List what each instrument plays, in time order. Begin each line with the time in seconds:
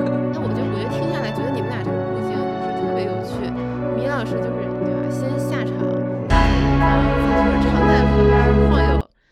Already playing: cello section B2, harp B2 F#3 B3 C#4 D4 C#5, grand piano F#3 D4 C#5, viola section D4 F#4
0.18 harp C#5
0.41 grand piano A1, harp A2, cello section A2, viola section C#4, violin section A5
0.66 harp C#5
0.88 grand piano C#3 C#5, viola section E4, harp D5
1.13 harp C#5
1.37 grand piano F#3 C#4 C#5, viola section F#4
1.61 harp C#5
1.86 grand piano F#3 C#4 C#5, harp F#3, viola section A4, violin section F#5
2.10 harp C#5
2.34 harp A3, grand piano C#4 C#5
2.58 harp B3
2.83 grand piano F#3 C#4 C#5, harp A3
3.08 harp C#5
3.32 grand piano B1, harp B2, cello section B2, viola section D4 F#4, violin section B4
3.57 harp C#5
3.82 grand piano D4 C#5, harp D5
4.08 harp C#5
4.31 grand piano F#3 D4 C#5, harp D4
4.57 harp C#5
4.81 grand piano F#3 D4 C#5, harp F#3
5.07 harp C#5
5.30 harp B3, grand piano D4 C#5
5.56 harp C#4
5.80 grand piano F#3 D4 C#5, harp B3
6.05 harp C#5
6.30 double bass section C#2, grand piano C#2, cello section C#2, harp C#3, french horn section B3 E4, viola section C#4, alto flute C#4, violin section B4 E5 G#5, clarinet E5, oboe G#5, flute section B5, concert bass drum, crash
6.55 harp G#4
6.80 harp A4, clarinet E5, oboe G#5, flute section B5
7.06 harp G#4
7.31 harp E4, clarinet E5, oboe G#5, flute section B5
7.56 harp G#4
7.80 grand piano B3 E4 G#4, harp B3, viola section G#4, alto flute G#4, clarinet E5, oboe G#5, flute section B5
8.06 harp G#4
8.29 harp G#3, clarinet E5, oboe G#5, flute section B5
8.54 harp A3
8.76 harp G#3, clarinet E5, oboe G#5, flute section B5